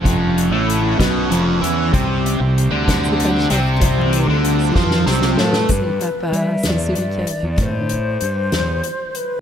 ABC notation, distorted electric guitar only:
X:1
M:6/8
L:1/16
Q:3/8=64
K:C
V:1 name="Distorted electric guitar" clef=bass
[F,,F,]3 [A,,A,]3 [B,,B,]2 [F,,F,]2 [E,E]2 | [C,C]3 C,2 [D,D]4- [D,D] [C,C]2- | [C,C]3 [D,D]3 [F,F]2 [C,C]2 [A,A]2 | [K:Gmix] z12 |
z12 |]